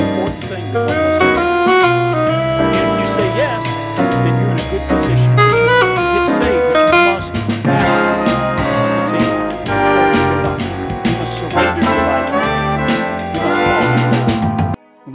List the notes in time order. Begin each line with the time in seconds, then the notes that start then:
Already playing: G2 F3 G3 A#3 C#4 D#4
0.27 muted upright bass stroke, kick, ride
0.41 G#2 C#3 B3 F#4, ride
0.74 A#3
0.88 F2 D#4, hi-hat pedal, ride
1.19 F#3 A#3 B3 C#4 D#4 F#4, ride
1.34 D#2 F4, ride
1.66 F#4, snare
1.80 B1 F4, hi-hat pedal, ride
2.12 D#4, ride
2.26 C2 D3 E4, ride
2.59 G3 A3 A#3 D4 E4
2.73 A1, hi-hat pedal, ride
3.04 ride
3.19 A#1, ride
3.65 A1, hi-hat pedal, ride
3.96 F#3 A#3 B3 C#4 F4, ride
4.11 B1 C#3 C#4 D#4, ride
4.58 C#2, hi-hat pedal, ride
4.89 F#3 A#3 B3 C#4 D#4, ride
5.03 B1, ride
5.37 G#4
5.49 A#1 A#4, hi-hat pedal, ride
5.68 B4
5.81 F#4, ride
5.96 C#2 C#3 G#3 F4, ride
6.27 F3 G#3 B3 C#4 D#4, muted upright bass stroke
6.42 D#2 B3, hi-hat pedal, ride
6.72 D#4, ride
6.87 F2, ride
6.92 F4
7.19 kick
7.34 G#2, snare, hi-hat pedal
7.48 snare
7.65 F3 G#3 C4 C#4 F4, mid tom
7.80 C#2 F3 G#3 C4 D#4 F4 G#4 C5 F5, kick, crash
7.85 D#3 G#3
8.13 G#3 C4 D#4 F4 G#4 D#5
8.26 C2, snare, hi-hat pedal, ride
8.57 G#3 C#4 F4, kick, crash
8.62 F3 G#3 D#4 C#5
8.74 A#1
9.05 G#3 C4 D#4 F4 G#4 D#5
9.19 G#1, snare, hi-hat pedal, ride
9.50 ride
9.66 G1 D3 G3 A#3 D4 F4 G4 A#4 D5 G5, ride
10.12 F1, snare, hi-hat pedal, ride
10.44 kick, ride
10.58 F#1 E3 C4 F#4, snare, ride
10.89 muted upright bass stroke, kick
11.05 A#1, snare, hi-hat pedal, ride
11.36 ride
11.50 F2 G3 A3 C4 D4 F4 G4, ride
11.55 D4 A4 C5 F5
11.81 A3 C4 E4, snare, ride
11.86 D4 A4 C5 E5
11.97 E2, hi-hat pedal
12.27 D3 A3 C4 D4 G4 A4 D5, ride
12.43 D2, ride
12.76 A3 C4 D4 E4 A4 C5 E5
12.88 F2, snare, hi-hat pedal, ride
13.19 ride
13.34 G2 A3 B3 D4 F4, ride
13.38 A4 B4 F5
13.66 kick
13.80 B2, snare, hi-hat pedal
13.96 snare
14.11 snare
14.27 A2, snare
14.42 floor tom
14.59 floor tom